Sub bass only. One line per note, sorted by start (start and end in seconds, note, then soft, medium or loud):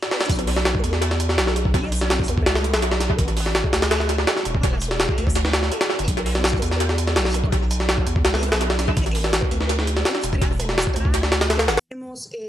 0.30 0.82 B1 loud
0.84 1.39 E2 medium
1.38 2.27 B1 loud
2.29 2.45 E2 medium
2.47 2.75 C#2 medium
2.74 3.20 B1 medium
3.19 3.63 A1 medium
3.73 4.26 D2 medium
4.45 5.07 E1 medium
5.18 5.70 D2 medium
5.99 6.07 G1 loud
6.08 6.61 B1 loud
6.62 7.18 E2 medium
7.17 8.05 B1 loud
8.07 8.23 E2 medium
8.25 8.54 C#2 medium
8.53 8.99 B1 loud
8.97 9.41 A1 loud
9.51 10.04 D2 medium
10.23 10.85 E1 medium
10.96 11.70 D2 medium
11.68 11.79 G1 medium